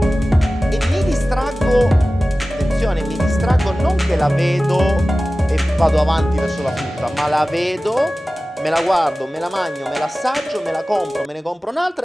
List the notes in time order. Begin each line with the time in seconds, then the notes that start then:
0.01 F#1 F#3 A3 C#4 G#4 C#5, closed hi-hat
0.12 closed hi-hat
0.22 F#1, closed hi-hat
0.31 F#3 A3 C#4 G#4 C#5 F5, kick, closed hi-hat
0.42 F#5, clap, closed hi-hat
0.61 F#1 F#3 A3 C#4 G#4 C#5, closed hi-hat
0.72 closed hi-hat
0.82 F#2, clap, closed hi-hat
0.92 D5, closed hi-hat
1.01 F#1 F#3 A3 C#4 G#4 B4, closed hi-hat
1.12 C#5, closed hi-hat
1.21 closed hi-hat
1.41 A4, closed hi-hat
1.46 closed hi-hat
1.51 closed hi-hat
1.56 F#3, closed hi-hat
1.60 F#1 A3 C#4 G#4 C#5, closed hi-hat
1.71 closed hi-hat
1.81 F#2, closed hi-hat
1.90 F#3 A3 C#4 G#4 C#5 F5, kick, closed hi-hat
2.01 F#5, closed hi-hat
2.21 F#1 C#5, closed hi-hat
2.31 closed hi-hat
2.41 clap, closed hi-hat
2.50 D5, closed hi-hat
2.60 F#1 F#3 A3 C#4 G#4 C#5, closed hi-hat
2.70 C#5, closed hi-hat
2.80 closed hi-hat
2.99 F#3 A3 C#4 G#4 A4 C#5, closed hi-hat
3.05 closed hi-hat
3.10 closed hi-hat
3.15 closed hi-hat
3.19 C#2 F3 G#3 C#4 G#4 C#5, closed hi-hat
3.30 closed hi-hat
3.40 C#2, closed hi-hat
3.49 F3 G#3 C#4 G#4 C#5 F5, kick, closed hi-hat
3.60 G#5, clap, closed hi-hat
3.79 C#2 F3 G#3 C#4 G#4 C#5, closed hi-hat
3.90 closed hi-hat
4.00 clap, closed hi-hat
4.10 D5, closed hi-hat
4.18 C#3 F3 G#3 C#4 G#4 C#5, closed hi-hat
4.30 C#5, closed hi-hat
4.39 closed hi-hat
4.59 G#4, closed hi-hat
4.64 closed hi-hat
4.69 closed hi-hat
4.74 closed hi-hat
4.78 C#2 F3 G#3 C#4 G#4 C#5, closed hi-hat
4.89 closed hi-hat
4.99 C#2, closed hi-hat
5.08 F3 G#3 C#4 G#4 C#5 F5, closed hi-hat
5.19 G#5, closed hi-hat
5.26 closed hi-hat
5.32 closed hi-hat
5.39 C#2 C#5, closed hi-hat
5.49 closed hi-hat
5.58 clap, closed hi-hat
5.68 D5, closed hi-hat
5.77 C#2 F3 G#3 C#4 G#4 C#5, closed hi-hat
5.89 C#5, closed hi-hat
5.98 closed hi-hat
6.17 C#2 F3 G#3 C#4 G#4 C#5, closed hi-hat
6.38 C#5, closed hi-hat, downlifter
6.48 closed hi-hat
6.58 closed hi-hat
6.68 F5, closed hi-hat
6.77 F#5, clap, closed hi-hat
6.97 C#5, closed hi-hat
7.08 closed hi-hat
7.17 clap, closed hi-hat
7.27 D5, closed hi-hat
7.37 closed hi-hat
7.48 C#5, closed hi-hat
7.57 closed hi-hat
7.77 A4, closed hi-hat
7.82 closed hi-hat
7.87 closed hi-hat
7.92 closed hi-hat
7.97 C#5, closed hi-hat
8.07 closed hi-hat
8.17 closed hi-hat
8.27 F5, closed hi-hat
8.36 F#5, closed hi-hat
8.57 C#5, closed hi-hat
8.67 closed hi-hat
8.76 clap, closed hi-hat
8.86 D5, closed hi-hat
8.96 closed hi-hat
9.06 C#5, closed hi-hat
9.16 closed hi-hat
9.36 A4, closed hi-hat
9.41 closed hi-hat
9.46 closed hi-hat
9.51 closed hi-hat
9.55 C#5, closed hi-hat
9.66 closed hi-hat
9.76 closed hi-hat
9.86 F5, closed hi-hat
9.95 G#5, clap, closed hi-hat
10.15 C#5, closed hi-hat
10.25 closed hi-hat
10.35 clap, closed hi-hat
10.45 D5, closed hi-hat
10.55 closed hi-hat
10.66 C#5, closed hi-hat
10.75 closed hi-hat
10.95 G#4, closed hi-hat
11.00 closed hi-hat
11.05 closed hi-hat
11.10 closed hi-hat
11.15 C#5, closed hi-hat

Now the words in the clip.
e mi distraggo, attenzione, mi distraggo non che la vedo e vado avanti verso la frutta, ma la vedo, me la guardo, me la magno, me l'assaggio, me la compro, me ne compro un'altra